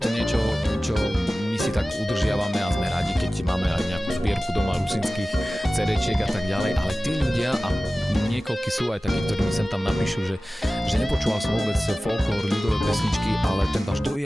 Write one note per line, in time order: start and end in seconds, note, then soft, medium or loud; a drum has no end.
0.02 0.10 C4 soft
0.02 0.10 D4 soft
0.02 0.64 D5 medium
0.02 muted clean electric guitar stroke soft
0.02 snare loud
0.02 closed hi-hat medium
0.19 0.34 A#1 medium
0.19 0.33 A#2 medium
0.19 0.33 F3 medium
0.19 0.34 D4 medium
0.19 0.35 G#4 medium
0.19 0.36 D5 medium
0.33 0.52 C2 medium
0.33 0.50 G#3 medium
0.33 0.50 C4 medium
0.33 0.50 D4 medium
0.33 muted clean electric guitar stroke soft
0.33 kick medium
0.33 open hi-hat medium
0.52 0.62 D2 medium
0.52 muted clean electric guitar stroke medium
0.64 0.89 D#2 loud
0.64 0.95 C#4 medium
0.64 0.95 G4 medium
0.64 0.95 C5 medium
0.64 0.73 C#5 medium
0.64 kick loud
0.64 closed hi-hat medium
0.82 0.88 G3 soft
0.82 0.88 C4 soft
0.82 snare soft
0.95 1.12 C#3 medium
0.95 1.12 F3 medium
0.95 1.12 G3 medium
0.95 1.12 C4 medium
0.95 1.61 A#4 medium
0.95 kick medium
0.95 closed hi-hat medium
1.14 1.25 F2 medium
1.14 muted clean electric guitar stroke soft
1.14 kick medium
1.14 snare soft
1.27 muted clean electric guitar stroke soft
1.27 snare loud
1.27 closed hi-hat medium
1.46 muted clean electric guitar stroke soft
1.59 1.75 C#3 medium
1.59 1.75 F3 medium
1.59 1.75 G3 medium
1.59 1.75 C4 loud
1.59 1.82 C#4 medium
1.59 1.77 G4 medium
1.59 1.76 C5 loud
1.59 1.65 C#5 medium
1.59 muted slap bass stroke soft
1.59 snare soft
1.59 closed hi-hat medium
1.77 1.87 D#2 medium
1.77 2.50 D#5 medium
1.77 muted clean electric guitar stroke medium
1.77 kick loud
1.91 muted clean electric guitar stroke soft
1.91 closed hi-hat loud
2.09 2.21 C#4 medium
2.09 2.22 G4 medium
2.09 2.22 C5 medium
2.09 muted slap bass stroke soft
2.21 2.35 C#2 medium
2.21 2.38 C#3 medium
2.21 2.38 F3 medium
2.21 2.38 G3 medium
2.21 2.38 C4 medium
2.21 kick medium
2.21 closed hi-hat medium
2.39 2.45 G3 soft
2.39 2.45 C4 soft
2.39 muted clean electric guitar stroke soft
2.39 snare soft
2.39 closed hi-hat soft
2.53 3.18 F5 loud
2.53 muted clean electric guitar stroke soft
2.53 snare medium
2.53 closed hi-hat medium
2.70 2.81 A#1 loud
2.70 2.83 C#3 medium
2.70 2.83 F3 medium
2.70 2.83 G3 medium
2.70 2.83 C4 medium
2.70 2.83 C#4 medium
2.70 2.84 G4 medium
2.70 2.84 C5 medium
2.70 kick medium
2.70 closed hi-hat soft
2.84 2.98 F1 medium
2.84 2.91 G3 soft
2.84 2.91 C4 soft
2.84 open hi-hat medium
3.01 3.12 G1 medium
3.01 muted clean electric guitar stroke soft
3.01 snare soft
3.15 3.40 G#1 loud
3.15 3.32 G#2 medium
3.15 3.44 C4 medium
3.15 3.45 F#4 medium
3.15 3.45 A#4 medium
3.15 3.26 D#5 loud
3.15 kick loud
3.15 closed hi-hat medium
3.47 3.63 F#3 medium
3.47 3.63 A#3 medium
3.47 4.12 C#5 medium
3.47 kick medium
3.47 closed hi-hat medium
3.64 3.75 G#1 medium
3.64 muted clean electric guitar stroke soft
3.64 kick loud
3.64 snare soft
3.77 3.85 F#3 soft
3.77 3.85 A#3 soft
3.77 muted clean electric guitar stroke soft
3.77 snare loud
3.77 closed hi-hat medium
3.95 4.08 G#2 medium
3.95 muted clean electric guitar stroke soft
4.07 4.25 C3 medium
4.07 4.25 F#3 medium
4.07 4.25 A#3 medium
4.07 4.31 C4 medium
4.07 4.25 F#4 medium
4.07 4.24 A#4 loud
4.07 4.15 D#5 loud
4.07 muted slap bass stroke soft
4.07 closed hi-hat medium
4.25 4.37 A#1 medium
4.25 5.05 F5 loud
4.25 muted clean electric guitar stroke soft
4.25 kick loud
4.38 muted clean electric guitar stroke soft
4.38 closed hi-hat loud
4.56 4.71 C3 medium
4.56 4.71 F#3 medium
4.56 4.71 A#3 medium
4.56 4.69 C4 medium
4.56 4.70 F#4 medium
4.56 4.70 A#4 medium
4.56 muted slap bass stroke soft
4.56 kick medium
4.56 snare soft
4.71 4.85 F#1 medium
4.71 4.88 G#2 medium
4.71 muted clean electric guitar stroke medium
4.71 snare soft
4.71 closed hi-hat medium
4.87 5.02 C3 medium
4.87 5.02 F#3 medium
4.87 5.02 A#3 medium
4.87 muted clean electric guitar stroke soft
5.01 5.19 G#2 medium
5.01 5.67 D#5 medium
5.01 muted clean electric guitar stroke soft
5.01 snare loud
5.01 closed hi-hat medium
5.21 closed hi-hat soft
5.33 5.50 C3 medium
5.33 5.50 F#3 medium
5.33 5.50 A#3 medium
5.33 5.52 C4 medium
5.33 5.50 F#4 medium
5.33 5.49 A#4 medium
5.33 kick medium
5.33 open hi-hat medium
5.50 5.57 F#3 soft
5.50 5.57 A#3 soft
5.50 muted clean electric guitar stroke soft
5.64 5.89 G#1 loud
5.64 5.81 G#2 medium
5.64 5.94 C4 medium
5.64 5.94 F#4 medium
5.64 5.94 A#4 medium
5.64 5.94 F#5 loud
5.64 kick loud
5.64 closed hi-hat medium
5.83 5.88 F#3 soft
5.83 5.88 A#3 soft
5.83 snare soft
5.96 6.12 C3 medium
5.96 6.12 F#3 medium
5.96 6.13 A#3 medium
5.96 6.28 F5 loud
5.96 kick loud
5.96 closed hi-hat medium
6.14 6.25 C2 medium
6.14 muted clean electric guitar stroke medium
6.14 kick loud
6.14 snare soft
6.27 6.90 D#5 medium
6.27 muted clean electric guitar stroke soft
6.27 snare loud
6.27 closed hi-hat medium
6.46 muted clean electric guitar stroke soft
6.58 6.75 C3 medium
6.58 6.75 F#3 medium
6.58 6.75 A#3 loud
6.58 6.81 C4 medium
6.58 6.77 F#4 medium
6.58 6.76 A#4 loud
6.58 muted slap bass stroke soft
6.58 snare soft
6.58 closed hi-hat medium
6.76 6.87 A#1 medium
6.76 muted clean electric guitar stroke soft
6.76 kick loud
6.89 7.06 G#2 medium
6.89 7.21 C#5 medium
6.89 muted clean electric guitar stroke soft
6.89 closed hi-hat loud
7.08 7.20 C4 medium
7.08 7.20 F#4 medium
7.08 7.21 A#4 loud
7.08 muted slap bass stroke soft
7.21 7.35 G#1 medium
7.21 7.37 C3 medium
7.21 7.37 F#3 medium
7.21 7.38 A#3 medium
7.21 7.50 C5 medium
7.21 muted clean electric guitar stroke soft
7.21 kick medium
7.21 closed hi-hat medium
7.38 7.44 F#3 soft
7.38 7.44 A#3 soft
7.38 muted clean electric guitar stroke soft
7.38 snare soft
7.38 closed hi-hat soft
7.52 7.69 G#2 medium
7.52 7.94 D#5 medium
7.52 muted clean electric guitar stroke soft
7.52 snare loud
7.52 closed hi-hat medium
7.70 7.80 F#1 loud
7.70 7.82 C3 medium
7.70 7.82 F#3 medium
7.70 7.82 A#3 medium
7.70 7.83 C4 medium
7.70 7.84 F#4 medium
7.70 7.84 A#4 medium
7.70 kick medium
7.70 closed hi-hat soft
7.83 7.97 F1 medium
7.83 7.90 F#3 soft
7.83 7.90 A#3 soft
7.83 muted clean electric guitar stroke soft
7.83 open hi-hat medium
7.94 8.11 D5 medium
8.01 8.14 F#1 medium
8.01 muted clean electric guitar stroke soft
8.15 8.37 G#1 loud
8.15 8.37 C4 loud
8.15 8.37 F#4 medium
8.15 8.38 A#4 loud
8.15 8.24 C#5 loud
8.15 kick loud
8.15 snare loud
8.15 crash medium
8.47 8.79 C5 medium
8.78 8.86 G#4 medium
9.07 9.30 G#1 loud
9.07 9.29 C3 loud
9.07 9.30 F#3 loud
9.07 9.30 A#3 loud
9.07 9.30 C4 loud
9.07 9.30 F#4 loud
9.07 10.29 A#4 medium
9.07 9.31 A#4 loud
9.07 kick loud
9.07 snare loud
9.39 9.61 G#1 medium
9.39 9.61 C3 loud
9.39 9.61 F#3 loud
9.39 9.61 A#3 loud
9.39 9.62 C4 loud
9.39 9.62 F#4 loud
9.39 9.61 A#4 loud
9.39 kick loud
9.39 snare loud
9.87 10.09 G#1 loud
9.87 10.08 C3 loud
9.87 10.08 F#3 loud
9.87 10.08 A#3 loud
9.87 10.09 C4 loud
9.87 10.09 F#4 loud
9.87 10.08 A#4 medium
9.87 kick loud
9.87 snare loud
9.87 crash medium
10.63 11.01 A#1 loud
10.63 10.80 A#2 medium
10.63 10.93 D4 medium
10.63 10.93 G#4 medium
10.63 10.93 C5 medium
10.63 10.95 F5 loud
10.63 kick loud
10.63 closed hi-hat medium
10.83 snare soft
10.95 11.11 D3 loud
10.95 11.11 G#3 medium
10.95 11.11 C4 loud
10.95 11.92 E5 loud
10.95 kick loud
10.95 closed hi-hat medium
11.12 11.23 D2 medium
11.12 11.18 G#3 soft
11.12 11.18 C4 soft
11.12 muted clean electric guitar stroke soft
11.12 kick medium
11.12 snare soft
11.25 11.42 A#2 medium
11.25 muted clean electric guitar stroke soft
11.25 snare loud
11.25 closed hi-hat medium
11.44 11.54 A#1 medium
11.44 11.56 D4 medium
11.44 11.57 G#4 medium
11.44 11.57 C5 medium
11.56 11.73 D3 medium
11.56 11.73 G#3 medium
11.56 11.73 C4 medium
11.56 muted clean electric guitar stroke soft
11.56 snare soft
11.56 closed hi-hat medium
11.74 11.85 G#1 medium
11.74 11.80 G#3 soft
11.74 11.80 C4 soft
11.74 muted clean electric guitar stroke medium
11.74 kick loud
11.88 12.04 G#3 medium
11.88 12.04 C4 medium
11.88 11.95 D5 loud
11.88 muted clean electric guitar stroke soft
11.88 closed hi-hat medium
12.05 12.18 A#2 medium
12.05 12.19 D4 medium
12.05 12.19 G#4 medium
12.05 12.21 D5 medium
12.05 muted slap bass stroke soft
12.09 12.29 C#5 medium
12.18 12.33 A#1 medium
12.18 12.35 G#3 medium
12.18 12.35 C4 medium
12.18 muted clean electric guitar stroke soft
12.18 kick medium
12.18 closed hi-hat medium
12.31 12.51 A#4 medium
12.38 muted clean electric guitar stroke soft
12.38 snare soft
12.50 12.73 G#4 medium
12.50 muted clean electric guitar stroke soft
12.50 snare loud
12.50 closed hi-hat medium
12.67 12.79 D2 medium
12.67 12.93 F4 medium
12.67 muted clean electric guitar stroke soft
12.67 kick medium
12.67 closed hi-hat soft
12.80 12.95 G1 medium
12.80 12.97 D3 medium
12.80 12.97 G#3 medium
12.80 12.97 C4 loud
12.80 13.04 D4 medium
12.80 12.98 G#4 medium
12.80 12.97 C5 medium
12.80 open hi-hat medium
12.93 13.07 E4 medium
12.98 13.13 G#1 medium
12.98 muted clean electric guitar stroke soft
12.98 snare soft
13.08 13.13 E4 medium
13.12 13.50 A#1 loud
13.12 13.29 A#2 soft
13.12 13.42 D4 medium
13.12 13.43 D4 medium
13.12 13.42 G#4 medium
13.12 13.42 D5 medium
13.12 kick loud
13.12 closed hi-hat medium
13.43 13.60 D3 loud
13.43 13.60 G#3 medium
13.43 13.60 C4 loud
13.43 13.73 F4 medium
13.43 kick loud
13.43 closed hi-hat medium
13.61 13.72 D2 medium
13.61 13.67 G#3 soft
13.61 13.67 C4 soft
13.61 muted clean electric guitar stroke soft
13.61 kick loud
13.61 snare soft
13.74 13.91 A#2 medium
13.74 muted clean electric guitar stroke soft
13.74 snare loud
13.74 closed hi-hat medium
13.91 14.02 C#2 medium
13.91 14.05 D4 medium
13.91 14.05 G#4 medium
13.91 14.06 C5 medium
14.05 14.16 D3 medium
14.05 14.16 G#3 medium
14.05 14.16 C4 medium
14.05 muted clean electric guitar stroke soft
14.05 closed hi-hat medium